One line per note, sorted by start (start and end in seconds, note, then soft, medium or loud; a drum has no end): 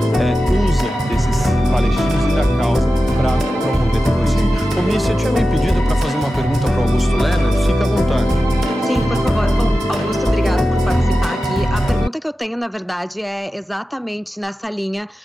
0.00 0.11 A1 loud
0.00 0.16 G3 medium
0.00 0.02 A3 medium
0.00 0.11 A3 medium
0.00 0.33 C4 medium
0.00 0.13 D4 medium
0.00 0.17 E4 loud
0.00 0.16 G4 medium
0.00 0.13 A4 medium
0.00 0.13 E5 medium
0.00 0.12 C6 medium
0.00 cajon slap soft
0.00 shaker medium
0.12 0.43 E1 loud
0.12 2.73 G3 medium
0.12 1.20 A3 medium
0.12 1.20 B3 medium
0.12 1.21 D4 medium
0.12 1.21 F#4 loud
0.12 1.43 F#5 medium
0.12 1.43 B5 medium
0.12 shaker medium
0.35 shaker soft
0.46 0.76 E1 loud
0.46 cajon bass loud
0.46 shaker soft
0.67 cajon slap soft
0.67 shaker medium
0.79 cajon slap loud
0.79 shaker medium
0.99 cajon bass medium
0.99 shaker medium
1.12 1.41 D#1 medium
1.12 cajon bass loud
1.32 cajon bass loud
1.32 shaker medium
1.44 1.92 E1 loud
1.44 1.85 G3 medium
1.44 1.86 B3 medium
1.44 1.86 D4 medium
1.44 1.87 F#4 loud
1.44 2.74 E5 medium
1.44 2.74 D6 medium
1.44 cajon bass loud
1.44 shaker medium
1.65 cajon slap soft
1.65 shaker medium
1.77 cajon slap soft
1.77 shaker medium
1.96 2.45 G1 medium
1.96 2.22 G3 medium
1.96 2.22 B3 medium
1.96 2.22 D4 medium
1.96 2.10 E4 loud
1.96 cajon bass loud
1.96 shaker medium
2.10 cajon slap loud
2.10 shaker medium
2.30 2.42 B4 medium
2.30 2.42 D5 medium
2.30 cajon slap soft
2.30 shaker medium
2.42 2.72 B1 loud
2.42 2.61 G4 medium
2.42 2.62 B4 medium
2.42 cajon slap soft
2.42 shaker soft
2.62 2.74 E4 medium
2.62 2.93 G4 medium
2.62 cajon slap soft
2.62 shaker medium
2.74 3.04 E1 loud
2.74 3.81 G3 medium
2.74 3.39 B3 medium
2.74 3.40 C4 medium
2.74 3.41 E4 loud
2.74 4.05 A4 medium
2.74 4.05 G5 medium
2.74 5.34 C6 medium
2.74 shaker medium
2.96 shaker soft
3.07 3.37 E1 loud
3.07 cajon bass loud
3.07 shaker soft
3.28 cajon slap soft
3.28 shaker medium
3.40 3.60 B3 medium
3.40 3.60 D4 medium
3.40 cajon slap loud
3.40 shaker medium
3.60 3.92 C4 medium
3.60 3.91 E4 medium
3.60 cajon slap soft
3.60 shaker medium
3.73 4.02 D#1 medium
3.73 cajon bass loud
3.93 4.05 E4 medium
3.93 4.24 G4 medium
3.93 cajon slap soft
3.93 shaker medium
4.04 4.53 E1 loud
4.04 4.46 G3 medium
4.04 4.38 A3 medium
4.04 4.38 D4 medium
4.04 4.39 E4 loud
4.04 5.36 A4 medium
4.04 5.36 E5 medium
4.04 cajon bass loud
4.04 shaker medium
4.26 cajon slap soft
4.26 shaker medium
4.38 cajon slap soft
4.38 shaker medium
4.58 4.99 G1 medium
4.58 cajon slap soft
4.58 shaker medium
4.71 cajon slap loud
4.71 shaker medium
4.90 5.03 E4 medium
4.90 5.03 G4 medium
4.90 cajon slap soft
4.90 shaker medium
5.03 5.33 A1 loud
5.03 5.22 C4 medium
5.03 5.24 E4 medium
5.03 cajon slap soft
5.03 shaker soft
5.23 5.32 A3 medium
5.23 5.54 C4 medium
5.23 cajon slap soft
5.23 shaker medium
5.34 5.65 E1 loud
5.34 6.65 G3 medium
5.34 6.42 A3 medium
5.34 6.42 B3 medium
5.34 6.42 D4 medium
5.34 6.43 F#4 loud
5.34 6.65 F#5 medium
5.34 6.65 B5 medium
5.34 shaker medium
5.57 shaker medium
5.68 5.98 E1 loud
5.68 cajon bass loud
5.68 shaker soft
5.88 cajon slap soft
5.88 shaker medium
6.01 cajon slap loud
6.01 shaker medium
6.21 cajon bass medium
6.21 shaker medium
6.34 6.63 D#1 medium
6.34 cajon bass loud
6.54 cajon bass medium
6.54 shaker medium
6.66 7.13 E1 loud
6.66 7.07 G3 medium
6.66 7.96 G3 medium
6.66 7.08 B3 medium
6.66 7.08 D4 medium
6.66 7.08 F#4 medium
6.66 7.95 E5 medium
6.66 7.96 D6 medium
6.66 cajon bass loud
6.66 shaker medium
6.87 cajon slap soft
6.87 shaker medium
6.99 cajon slap soft
6.99 shaker medium
7.18 7.66 G1 medium
7.18 7.43 G3 medium
7.18 7.44 B3 medium
7.18 7.44 D4 medium
7.18 7.32 E4 loud
7.18 cajon bass loud
7.18 shaker medium
7.32 cajon slap loud
7.32 shaker medium
7.51 7.64 B4 medium
7.51 7.64 D5 medium
7.51 cajon slap soft
7.51 shaker medium
7.64 7.93 B1 loud
7.64 7.82 G4 medium
7.64 7.84 B4 medium
7.64 cajon slap soft
7.64 shaker soft
7.84 7.96 E4 medium
7.84 8.15 G4 medium
7.84 cajon slap soft
7.84 shaker medium
7.96 8.26 E1 loud
7.96 9.03 G3 medium
7.96 8.61 B3 medium
7.96 8.62 C4 medium
7.96 8.62 E4 loud
7.96 9.26 A4 medium
7.96 9.27 G5 medium
7.96 10.56 C6 medium
7.96 shaker medium
8.18 shaker soft
8.29 8.59 E1 loud
8.29 cajon bass medium
8.29 shaker soft
8.50 cajon slap soft
8.50 shaker medium
8.62 8.82 B3 medium
8.62 8.82 D4 medium
8.62 cajon slap loud
8.62 shaker medium
8.82 9.13 C4 medium
8.82 9.13 E4 medium
8.82 cajon slap soft
8.82 shaker medium
8.95 9.24 D#1 medium
8.95 cajon bass loud
9.15 9.26 E4 medium
9.15 9.46 G4 medium
9.15 cajon slap soft
9.15 shaker medium
9.26 9.74 E1 loud
9.26 9.68 G3 medium
9.26 9.60 A3 medium
9.26 9.60 D4 medium
9.26 9.60 E4 loud
9.26 10.57 A4 medium
9.26 10.57 E5 medium
9.26 cajon bass loud
9.26 shaker medium
9.48 cajon slap soft
9.48 shaker medium
9.60 cajon slap soft
9.60 shaker medium
9.80 10.20 G1 medium
9.80 cajon slap soft
9.80 shaker medium
9.93 cajon slap loud
9.93 shaker medium
10.12 10.25 E4 medium
10.12 10.25 G4 medium
10.12 cajon slap soft
10.12 shaker medium
10.25 10.54 A1 loud
10.25 10.43 C4 medium
10.25 10.45 E4 medium
10.25 cajon slap soft
10.25 shaker soft
10.45 10.54 A3 medium
10.45 10.76 C4 medium
10.45 cajon slap soft
10.45 shaker medium
10.56 10.87 E1 loud
10.56 12.08 G3 medium
10.56 11.63 A3 medium
10.56 11.64 B3 medium
10.56 11.64 D4 medium
10.56 11.65 F#4 loud
10.56 11.87 F#5 medium
10.56 11.87 B5 medium
10.56 shaker medium
10.79 shaker soft
10.90 11.20 E1 loud
10.90 cajon bass loud
10.90 shaker soft
11.10 cajon slap soft
11.10 shaker medium
11.23 cajon slap loud
11.23 shaker medium
11.43 cajon bass medium
11.43 shaker medium
11.56 11.85 D#1 medium
11.56 cajon bass loud
11.76 cajon bass medium
11.76 shaker medium
11.88 12.08 E1 loud
11.88 12.08 G3 medium
11.88 12.08 B3 medium
11.88 12.08 D4 medium
11.88 12.08 F#4 loud
11.88 12.08 E5 medium
11.88 12.08 D6 loud
11.88 cajon bass loud
11.88 shaker medium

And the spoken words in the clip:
é, usam desses palestinos e da causa para promover terrorismo. Sim. O Miss, você tinha me pedido para fazer uma pergunta para o Augusto Lerner? Fica à vontade. Sim, por favor. Bom, Augusto, obrigado por participar aqui. A pergunta que eu tenho, na verdade, é exatamente nessa linha